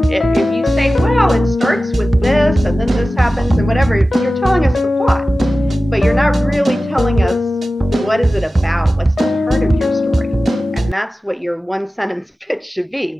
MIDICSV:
0, 0, Header, 1, 4, 480
1, 0, Start_track
1, 0, Tempo, 631579
1, 745, Time_signature, 4, 2, 24, 8
1, 8297, End_track
2, 0, Start_track
2, 0, Title_t, "Tine electric piano"
2, 0, Program_c, 0, 4
2, 0, Note_on_c, 0, 63, 82
2, 0, Note_on_c, 0, 75, 94
2, 149, Note_off_c, 0, 63, 0
2, 156, Note_on_c, 0, 76, 96
2, 179, Note_off_c, 0, 75, 0
2, 181, Note_on_c, 0, 64, 82
2, 483, Note_on_c, 0, 73, 87
2, 486, Note_off_c, 0, 64, 0
2, 504, Note_on_c, 0, 61, 74
2, 507, Note_off_c, 0, 76, 0
2, 723, Note_on_c, 0, 71, 92
2, 727, Note_off_c, 0, 61, 0
2, 737, Note_on_c, 0, 70, 48
2, 741, Note_off_c, 0, 73, 0
2, 741, Note_on_c, 0, 61, 45
2, 746, Note_on_c, 0, 63, 60
2, 749, Note_on_c, 0, 59, 68
2, 958, Note_off_c, 0, 70, 0
2, 967, Note_on_c, 0, 70, 86
2, 970, Note_off_c, 0, 59, 0
2, 981, Note_off_c, 0, 71, 0
2, 991, Note_on_c, 0, 58, 67
2, 1084, Note_off_c, 0, 61, 0
2, 1086, Note_off_c, 0, 63, 0
2, 1666, Note_off_c, 0, 70, 0
2, 1677, Note_off_c, 0, 58, 0
2, 1687, Note_on_c, 0, 68, 72
2, 1697, Note_on_c, 0, 54, 50
2, 1700, Note_on_c, 0, 58, 49
2, 1703, Note_on_c, 0, 59, 46
2, 1707, Note_on_c, 0, 56, 53
2, 1708, Note_on_c, 0, 61, 56
2, 2385, Note_off_c, 0, 68, 0
2, 2395, Note_off_c, 0, 56, 0
2, 2631, Note_off_c, 0, 54, 0
2, 2632, Note_off_c, 0, 58, 0
2, 2634, Note_off_c, 0, 59, 0
2, 2636, Note_off_c, 0, 61, 0
2, 2657, Note_on_c, 0, 53, 50
2, 2663, Note_on_c, 0, 58, 45
2, 2666, Note_on_c, 0, 59, 56
2, 3002, Note_off_c, 0, 53, 0
2, 3005, Note_off_c, 0, 58, 0
2, 3006, Note_off_c, 0, 59, 0
2, 3128, Note_on_c, 0, 71, 89
2, 3147, Note_on_c, 0, 59, 66
2, 3595, Note_off_c, 0, 59, 0
2, 3608, Note_on_c, 0, 73, 94
2, 3625, Note_on_c, 0, 61, 76
2, 3631, Note_off_c, 0, 71, 0
2, 4094, Note_off_c, 0, 61, 0
2, 4095, Note_on_c, 0, 51, 53
2, 4099, Note_on_c, 0, 57, 44
2, 4104, Note_on_c, 0, 61, 55
2, 4306, Note_off_c, 0, 73, 0
2, 4556, Note_off_c, 0, 51, 0
2, 4558, Note_off_c, 0, 57, 0
2, 4560, Note_off_c, 0, 61, 0
2, 4572, Note_on_c, 0, 74, 99
2, 4574, Note_on_c, 0, 54, 48
2, 4580, Note_on_c, 0, 56, 47
2, 4586, Note_on_c, 0, 62, 72
2, 5269, Note_off_c, 0, 54, 0
2, 5272, Note_off_c, 0, 56, 0
2, 5275, Note_off_c, 0, 62, 0
2, 5302, Note_on_c, 0, 70, 88
2, 5310, Note_on_c, 0, 58, 65
2, 5320, Note_off_c, 0, 74, 0
2, 5492, Note_on_c, 0, 69, 69
2, 5493, Note_off_c, 0, 58, 0
2, 5509, Note_off_c, 0, 70, 0
2, 5539, Note_off_c, 0, 69, 0
2, 5547, Note_on_c, 0, 70, 78
2, 5555, Note_on_c, 0, 58, 65
2, 5999, Note_off_c, 0, 58, 0
2, 6021, Note_on_c, 0, 68, 63
2, 6033, Note_on_c, 0, 56, 49
2, 6040, Note_off_c, 0, 70, 0
2, 6384, Note_off_c, 0, 68, 0
2, 6390, Note_off_c, 0, 56, 0
2, 6972, Note_on_c, 0, 75, 94
2, 6989, Note_on_c, 0, 63, 78
2, 7222, Note_on_c, 0, 56, 54
2, 7226, Note_on_c, 0, 58, 50
2, 7231, Note_on_c, 0, 64, 61
2, 7428, Note_off_c, 0, 75, 0
2, 7436, Note_off_c, 0, 63, 0
2, 7456, Note_on_c, 0, 73, 91
2, 7473, Note_on_c, 0, 61, 69
2, 8150, Note_off_c, 0, 73, 0
2, 8158, Note_off_c, 0, 61, 0
2, 8297, Note_off_c, 0, 56, 0
2, 8297, Note_off_c, 0, 58, 0
2, 8297, Note_off_c, 0, 64, 0
2, 8297, End_track
3, 0, Start_track
3, 0, Title_t, "Fingered electric bass"
3, 0, Program_c, 1, 33
3, 176, Note_on_c, 1, 34, 77
3, 250, Note_off_c, 1, 34, 0
3, 507, Note_on_c, 1, 34, 91
3, 703, Note_off_c, 1, 34, 0
3, 745, Note_on_c, 1, 35, 99
3, 1139, Note_off_c, 1, 35, 0
3, 1468, Note_on_c, 1, 34, 75
3, 1705, Note_off_c, 1, 34, 0
3, 1705, Note_on_c, 1, 32, 98
3, 1902, Note_off_c, 1, 32, 0
3, 1945, Note_on_c, 1, 30, 88
3, 2142, Note_off_c, 1, 30, 0
3, 2182, Note_on_c, 1, 32, 78
3, 2305, Note_off_c, 1, 32, 0
3, 2423, Note_on_c, 1, 29, 86
3, 2545, Note_off_c, 1, 29, 0
3, 2570, Note_on_c, 1, 30, 85
3, 2647, Note_off_c, 1, 30, 0
3, 2664, Note_on_c, 1, 32, 101
3, 3059, Note_off_c, 1, 32, 0
3, 3381, Note_on_c, 1, 34, 87
3, 3580, Note_off_c, 1, 34, 0
3, 4009, Note_on_c, 1, 35, 90
3, 4086, Note_off_c, 1, 35, 0
3, 4099, Note_on_c, 1, 35, 88
3, 4340, Note_off_c, 1, 35, 0
3, 4340, Note_on_c, 1, 32, 78
3, 4539, Note_off_c, 1, 32, 0
3, 4581, Note_on_c, 1, 34, 98
3, 4977, Note_off_c, 1, 34, 0
3, 5300, Note_on_c, 1, 32, 76
3, 5499, Note_off_c, 1, 32, 0
3, 5930, Note_on_c, 1, 30, 85
3, 6007, Note_off_c, 1, 30, 0
3, 6259, Note_on_c, 1, 32, 81
3, 6383, Note_off_c, 1, 32, 0
3, 6502, Note_on_c, 1, 30, 91
3, 6897, Note_off_c, 1, 30, 0
3, 7219, Note_on_c, 1, 32, 86
3, 7419, Note_off_c, 1, 32, 0
3, 7850, Note_on_c, 1, 34, 83
3, 7927, Note_off_c, 1, 34, 0
3, 8185, Note_on_c, 1, 34, 92
3, 8297, Note_off_c, 1, 34, 0
3, 8297, End_track
4, 0, Start_track
4, 0, Title_t, "Drums"
4, 25, Note_on_c, 9, 36, 83
4, 26, Note_on_c, 9, 42, 61
4, 101, Note_off_c, 9, 36, 0
4, 102, Note_off_c, 9, 42, 0
4, 264, Note_on_c, 9, 42, 69
4, 278, Note_on_c, 9, 38, 96
4, 340, Note_off_c, 9, 42, 0
4, 354, Note_off_c, 9, 38, 0
4, 500, Note_on_c, 9, 46, 59
4, 576, Note_off_c, 9, 46, 0
4, 744, Note_on_c, 9, 42, 75
4, 745, Note_on_c, 9, 36, 90
4, 820, Note_off_c, 9, 42, 0
4, 821, Note_off_c, 9, 36, 0
4, 983, Note_on_c, 9, 42, 66
4, 1059, Note_off_c, 9, 42, 0
4, 1223, Note_on_c, 9, 42, 88
4, 1239, Note_on_c, 9, 38, 108
4, 1299, Note_off_c, 9, 42, 0
4, 1315, Note_off_c, 9, 38, 0
4, 1472, Note_on_c, 9, 42, 63
4, 1548, Note_off_c, 9, 42, 0
4, 1619, Note_on_c, 9, 36, 96
4, 1695, Note_off_c, 9, 36, 0
4, 1699, Note_on_c, 9, 42, 74
4, 1775, Note_off_c, 9, 42, 0
4, 1946, Note_on_c, 9, 36, 84
4, 1951, Note_on_c, 9, 42, 66
4, 2022, Note_off_c, 9, 36, 0
4, 2027, Note_off_c, 9, 42, 0
4, 2187, Note_on_c, 9, 42, 75
4, 2201, Note_on_c, 9, 38, 91
4, 2263, Note_off_c, 9, 42, 0
4, 2277, Note_off_c, 9, 38, 0
4, 2421, Note_on_c, 9, 46, 56
4, 2422, Note_on_c, 9, 36, 97
4, 2497, Note_off_c, 9, 46, 0
4, 2498, Note_off_c, 9, 36, 0
4, 2664, Note_on_c, 9, 36, 94
4, 2667, Note_on_c, 9, 42, 74
4, 2740, Note_off_c, 9, 36, 0
4, 2743, Note_off_c, 9, 42, 0
4, 2895, Note_on_c, 9, 36, 73
4, 2901, Note_on_c, 9, 42, 64
4, 2971, Note_off_c, 9, 36, 0
4, 2977, Note_off_c, 9, 42, 0
4, 3046, Note_on_c, 9, 36, 83
4, 3122, Note_off_c, 9, 36, 0
4, 3140, Note_on_c, 9, 42, 80
4, 3156, Note_on_c, 9, 38, 98
4, 3216, Note_off_c, 9, 42, 0
4, 3232, Note_off_c, 9, 38, 0
4, 3389, Note_on_c, 9, 42, 70
4, 3465, Note_off_c, 9, 42, 0
4, 3535, Note_on_c, 9, 36, 87
4, 3611, Note_off_c, 9, 36, 0
4, 3614, Note_on_c, 9, 42, 76
4, 3690, Note_off_c, 9, 42, 0
4, 3862, Note_on_c, 9, 36, 84
4, 3863, Note_on_c, 9, 42, 66
4, 3938, Note_off_c, 9, 36, 0
4, 3939, Note_off_c, 9, 42, 0
4, 4100, Note_on_c, 9, 42, 71
4, 4115, Note_on_c, 9, 38, 95
4, 4176, Note_off_c, 9, 42, 0
4, 4191, Note_off_c, 9, 38, 0
4, 4334, Note_on_c, 9, 42, 75
4, 4410, Note_off_c, 9, 42, 0
4, 4580, Note_on_c, 9, 42, 70
4, 4581, Note_on_c, 9, 36, 94
4, 4656, Note_off_c, 9, 42, 0
4, 4657, Note_off_c, 9, 36, 0
4, 4815, Note_on_c, 9, 42, 66
4, 4891, Note_off_c, 9, 42, 0
4, 4958, Note_on_c, 9, 42, 50
4, 5034, Note_off_c, 9, 42, 0
4, 5055, Note_on_c, 9, 42, 90
4, 5071, Note_on_c, 9, 38, 106
4, 5131, Note_off_c, 9, 42, 0
4, 5147, Note_off_c, 9, 38, 0
4, 5306, Note_on_c, 9, 42, 62
4, 5382, Note_off_c, 9, 42, 0
4, 5454, Note_on_c, 9, 36, 93
4, 5530, Note_off_c, 9, 36, 0
4, 5533, Note_on_c, 9, 42, 74
4, 5609, Note_off_c, 9, 42, 0
4, 5787, Note_on_c, 9, 42, 64
4, 5863, Note_off_c, 9, 42, 0
4, 6021, Note_on_c, 9, 42, 77
4, 6035, Note_on_c, 9, 38, 104
4, 6097, Note_off_c, 9, 42, 0
4, 6111, Note_off_c, 9, 38, 0
4, 6256, Note_on_c, 9, 46, 57
4, 6258, Note_on_c, 9, 36, 93
4, 6332, Note_off_c, 9, 46, 0
4, 6334, Note_off_c, 9, 36, 0
4, 6502, Note_on_c, 9, 36, 93
4, 6503, Note_on_c, 9, 42, 72
4, 6578, Note_off_c, 9, 36, 0
4, 6579, Note_off_c, 9, 42, 0
4, 6732, Note_on_c, 9, 36, 79
4, 6738, Note_on_c, 9, 42, 66
4, 6808, Note_off_c, 9, 36, 0
4, 6814, Note_off_c, 9, 42, 0
4, 6884, Note_on_c, 9, 36, 88
4, 6960, Note_off_c, 9, 36, 0
4, 6979, Note_on_c, 9, 42, 85
4, 6995, Note_on_c, 9, 38, 96
4, 7055, Note_off_c, 9, 42, 0
4, 7071, Note_off_c, 9, 38, 0
4, 7228, Note_on_c, 9, 42, 67
4, 7304, Note_off_c, 9, 42, 0
4, 7375, Note_on_c, 9, 36, 95
4, 7451, Note_off_c, 9, 36, 0
4, 7456, Note_on_c, 9, 42, 68
4, 7532, Note_off_c, 9, 42, 0
4, 7703, Note_on_c, 9, 36, 78
4, 7706, Note_on_c, 9, 42, 65
4, 7779, Note_off_c, 9, 36, 0
4, 7782, Note_off_c, 9, 42, 0
4, 7946, Note_on_c, 9, 42, 76
4, 7961, Note_on_c, 9, 38, 92
4, 8022, Note_off_c, 9, 42, 0
4, 8037, Note_off_c, 9, 38, 0
4, 8180, Note_on_c, 9, 42, 76
4, 8256, Note_off_c, 9, 42, 0
4, 8297, End_track
0, 0, End_of_file